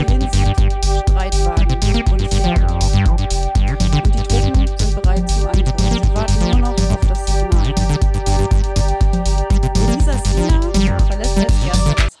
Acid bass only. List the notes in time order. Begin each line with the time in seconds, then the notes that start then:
0.08 G2
0.21 G2
0.33 G2
0.45 G2
0.58 G2
1.57 G3
1.69 C3
1.82 G#2
1.94 A#3
2.07 G#2
2.19 G2
2.31 G2
2.44 F3
2.56 F2
2.81 G2
2.93 G2
3.06 F3
3.18 G2
3.55 G2
3.68 D3
3.80 G2
3.93 D3
4.17 G2
4.30 G2
4.42 G2
4.55 G2
4.79 G2
5.54 G3
5.66 C3
5.78 G#2
5.91 A#3
6.03 G#2
6.16 G2
6.28 G2
6.41 F3
6.53 F2
6.78 G2
6.90 G2
7.02 G#2
7.52 G2
7.64 D3
7.77 G2
7.89 D3
8.14 G2
8.26 G2
8.39 G2
8.51 G2
8.76 G2
9.50 G3
9.63 C3
9.75 G#2
9.88 A#3
10.00 G#2
10.12 G2
10.25 G2
10.37 F3
10.49 F2
10.74 G3
10.87 F2
10.99 G3
11.36 G3
11.49 G2
11.61 D3
11.73 G2
11.86 D3